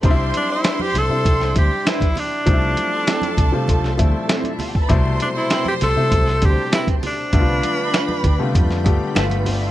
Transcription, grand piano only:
\new Staff \with { instrumentName = "Grand piano" } { \time 4/4 \key c \major \tempo 4 = 99 <g c' d' ees' e'>4~ <g c' d' ees' e'>16 r8 <g c' d' e'>8 r16 <g c' d' e'>4 r8 | <f g a c' ees' e'>4~ <f g a c' ees' e'>16 r8 <f g a c' f'>8 r16 <f g a c' e'>4 r8 | <b, c g a e'>4~ <b, c g a e'>16 r8 <b, c g a e'>8 r16 <b, c g a d'>4 r8 | <d g a b e' f'>4~ <d g a b e' f'>16 r8 <d g a b f'>8 r16 <d g a b g'>8 <d g a b e' f'>8. r16 | }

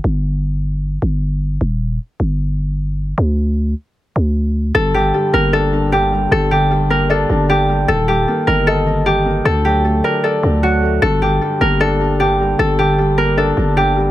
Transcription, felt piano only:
\new Staff \with { instrumentName = "Felt piano" } { \clef bass \time 4/4 \key g \minor \tempo 4 = 153 r1 | r1 | r1 | g,8 d8 g8 bes8 d'8 g,8 d8 g8 |
g,8 d8 g8 bes8 d'8 g,8 d8 g8 | ees8 g8 bes8 ees'8 ees''8 ees8 g8 bes8 | d8 fis8 a8 d'8 d''8 d8 fis8 a8 | g,8 d8 g8 bes8 d'8 g,8 d8 g8 |
g,8 d8 g8 bes8 d'8 g,8 d8 g8 | }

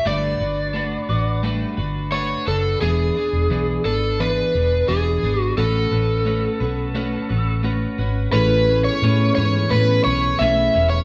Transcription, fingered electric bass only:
\new Staff \with { instrumentName = "Fingered electric bass" } { \clef bass \time 4/4 \key a \major \tempo 4 = 87 g,,8 g,,4 a,,4 g,,4 fis,,8 | e,,8 r16 e,,16 b,,8 gis,,4 e,,8 e,,8 gis,,8 | a,,8 a,,4 b,,4 a,,4 gis,,8 | a,,4 a,8 gis,8 a,8 b,,8 b,,8 e,,8 | }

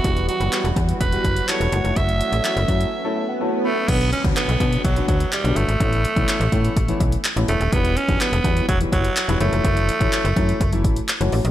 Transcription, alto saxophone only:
\new Staff \with { instrumentName = "Alto saxophone" } { \time 4/4 \key b \minor \tempo 4 = 125 fis'8 fis'4 r8 b'4 cis''4 | e''2. r8 a8 | b8 cis'8 b4 fis8 fis8 g8 a8~ | a2~ a8 r4 a8 |
b8 cis'8 b4 fis8 fis4 a8~ | a2~ a8 r4. | }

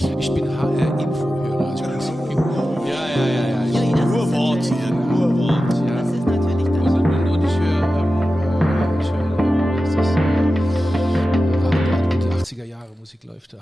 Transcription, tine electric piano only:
\new Staff \with { instrumentName = "Tine electric piano" } { \time 4/4 \key f \major \tempo 4 = 77 <des ees' f' g' c''>8. <des ees' f' g' c''>2~ <des ees' f' g' c''>8. r8 | <c bes d' f' g'>8. <c f bes d' a'>4.~ <c f bes d' a'>16 <c f bes d' g'>4. | <f, a c' d' g'>8. <f, a c' d' g'>2.~ <f, a c' d' g'>16 | <f, a c' d' g'>8. <f, a c' d' a'>4.~ <f, a c' d' a'>16 <f, a c' d' g'>4. | }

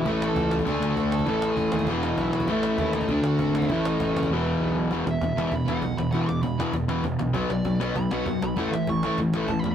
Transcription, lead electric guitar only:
\new Staff \with { instrumentName = "Lead electric guitar" } { \time 4/4 \key e \major \tempo 4 = 197 <b' b''>8 <a' a''>4 r8 <gis' gis''>8. <fis' fis''>8. <a' a''>8 | <a' a''>8. <gis' gis''>8. <gis' gis''>4 <dis' dis''>8 <e' e''>8 <fis' fis''>8 | <e' e''>4 <e' e''>8 <dis' dis''>8 <d' d''>8 <fis' fis''>4 <e' e''>8~ | <e' e''>8 <dis' dis''>4 <cis' cis''>8 <b b'>4. r8 |
r8 e''4. b''8 fis''4 b''8 | fis''8 d'''8 b''4 r2 | r8 d''4. b''8 fis''4 b''8 | fis''8 e''8 cis'''4 r4 \tuplet 3/2 { a''8 b''8 r8 } | }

